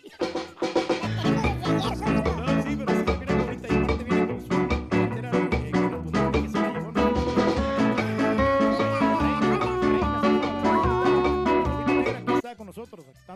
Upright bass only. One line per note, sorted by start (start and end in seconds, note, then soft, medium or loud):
1.03 1.21 A1 loud
1.25 1.41 C#2 medium
1.44 1.62 B1 medium
1.65 1.81 A1 medium
1.84 2.03 B1 medium
2.07 2.23 C#2 medium
2.26 2.60 E2 medium
2.66 2.84 D2 loud
2.88 3.04 E2 medium
3.07 3.26 F#2 medium
3.29 3.45 C#2 medium
3.48 3.66 B1 medium
3.69 3.86 C#2 medium
3.89 4.24 F#1 loud
4.30 4.48 B1 loud
4.51 4.71 C#2 medium
4.71 4.89 B1 medium
4.92 5.08 A1 medium
5.11 5.29 B1 medium
5.33 5.49 E2 medium
5.52 5.87 B1 loud
5.93 6.11 E2 loud
6.14 6.31 C#2 medium
6.34 6.69 D2 medium
6.75 6.93 E2 medium
6.96 7.13 D2 loud
7.16 7.51 E1 loud
7.57 7.75 A1 medium
7.78 7.94 B1 loud
7.97 8.32 A1 medium
8.38 8.73 G#1 medium
8.79 9.14 A1 medium
9.20 9.39 D2 medium
9.42 9.58 C#2 medium
9.61 9.96 B1 medium
10.02 10.37 A1 medium
10.43 10.78 F#1 medium
10.84 11.02 B1 loud
11.06 11.22 C#2 medium
11.25 11.59 D2 medium
11.65 12.00 B1 medium
12.07 12.41 B1 loud